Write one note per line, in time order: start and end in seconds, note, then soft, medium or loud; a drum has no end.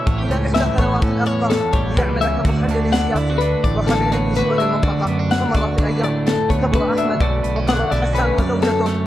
0.00 0.21 A3 medium
0.06 0.27 A1 medium
0.06 1.25 A2 medium
0.06 0.18 E4 medium
0.06 0.54 C#5 medium
0.06 kick medium
0.06 closed hi-hat medium
0.18 0.78 G4 medium
0.29 0.68 C#2 medium
0.29 1.02 C#4 medium
0.29 closed hi-hat medium
0.54 2.42 E3 medium
0.54 0.78 E5 medium
0.54 snare medium
0.54 closed hi-hat medium
0.78 0.97 A1 medium
0.78 2.46 A4 medium
0.78 1.03 C#5 medium
0.78 kick medium
0.78 closed hi-hat medium
1.02 1.60 A2 medium
1.02 2.43 C#4 medium
1.02 1.27 A4 medium
1.02 kick medium
1.02 closed hi-hat medium
1.26 2.42 E2 medium
1.26 1.50 C#5 medium
1.26 closed hi-hat medium
1.50 1.73 A4 medium
1.50 snare medium
1.50 closed hi-hat medium
1.73 1.98 A1 medium
1.73 2.46 G3 medium
1.73 1.97 C#5 medium
1.73 kick medium
1.73 closed hi-hat medium
1.97 2.36 C#2 medium
1.97 2.21 B2 medium
1.97 2.21 B4 medium
1.97 kick loud
1.97 closed hi-hat medium
2.21 2.45 C#3 medium
2.21 2.45 E5 medium
2.21 closed hi-hat medium
2.44 4.35 D2 medium
2.44 2.64 D2 medium
2.44 3.16 F#4 medium
2.44 2.92 D5 medium
2.44 kick loud
2.44 closed hi-hat medium
2.67 3.06 D2 medium
2.67 3.41 D4 medium
2.67 closed hi-hat medium
2.92 5.30 D3 medium
2.92 3.15 F#5 medium
2.92 snare medium
2.92 closed hi-hat medium
3.15 3.54 D2 medium
3.15 3.30 E4 soft
3.15 3.39 D5 medium
3.15 closed hi-hat medium
3.30 4.36 F#4 soft
3.38 4.61 D4 medium
3.38 3.63 B4 medium
3.38 closed hi-hat medium
3.64 4.41 A1 medium
3.64 4.84 A2 medium
3.64 3.87 D5 medium
3.64 kick medium
3.64 closed hi-hat medium
3.87 4.12 A4 medium
3.87 snare medium
3.87 closed hi-hat medium
4.12 5.08 B3 medium
4.12 4.35 C#5 medium
4.12 closed hi-hat medium
4.35 4.83 D2 medium
4.35 4.84 F#4 medium
4.35 4.59 B4 medium
4.35 closed hi-hat medium
4.58 5.08 D4 medium
4.58 4.82 E5 medium
4.58 closed hi-hat medium
4.83 6.71 D2 medium
4.83 5.02 D3 medium
4.83 5.55 F#4 medium
4.83 5.30 D5 medium
4.83 kick loud
4.83 closed hi-hat medium
5.05 5.44 F#2 medium
5.05 5.19 B3 medium
5.05 closed hi-hat medium
5.19 5.78 D4 soft
5.31 7.20 D3 medium
5.31 5.54 F#5 medium
5.31 snare medium
5.31 closed hi-hat medium
5.54 5.74 D2 medium
5.54 6.73 F#4 medium
5.54 5.81 D5 medium
5.54 kick medium
5.54 snare soft
5.54 closed hi-hat medium
5.78 6.36 D3 medium
5.78 6.96 D4 medium
5.78 6.03 B4 medium
5.78 kick loud
5.78 closed hi-hat medium
6.01 7.20 A2 medium
6.01 6.26 D5 medium
6.01 closed hi-hat medium
6.27 6.50 A4 medium
6.27 snare loud
6.27 closed hi-hat medium
6.49 6.76 D2 medium
6.49 7.17 B3 soft
6.49 6.73 C#5 medium
6.49 kick medium
6.49 closed hi-hat medium
6.72 7.20 D2 medium
6.72 7.12 D3 medium
6.72 7.23 F#4 medium
6.72 6.97 B4 medium
6.72 kick loud
6.72 closed hi-hat medium
6.97 7.22 D4 medium
6.97 7.21 E5 medium
6.97 closed hi-hat medium
7.20 7.40 B1 medium
7.20 7.68 B2 medium
7.20 7.67 D3 soft
7.20 8.86 A3 medium
7.20 7.43 C#4 soft
7.20 7.91 F#4 medium
7.20 7.68 D5 medium
7.20 kick medium
7.20 closed hi-hat medium
7.43 7.82 B1 medium
7.43 7.56 B3 medium
7.43 closed hi-hat medium
7.56 8.12 C#4 soft
7.67 9.06 D3 medium
7.67 7.92 F#5 medium
7.67 snare loud
7.67 closed hi-hat medium
7.91 8.30 B1 medium
7.91 8.02 E4 medium
7.91 8.14 D5 medium
7.91 closed hi-hat medium
8.02 9.06 F#4 soft
8.13 9.06 C#4 medium
8.13 8.39 B4 medium
8.13 closed hi-hat medium
8.38 9.06 F#2 medium
8.38 8.62 D5 medium
8.38 kick medium
8.38 closed hi-hat medium
8.62 8.86 A4 medium
8.62 snare loud
8.62 closed hi-hat medium
8.86 9.06 A3 medium
8.86 9.06 C#5 medium
8.86 snare soft
8.86 closed hi-hat medium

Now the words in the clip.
إلى إحدى قنوات الأخبار ليعمل كمحلل سياسي وخبير في شؤون المنطقة. ومرت الأيام. كبر أحمد وقرر حسان وزوجته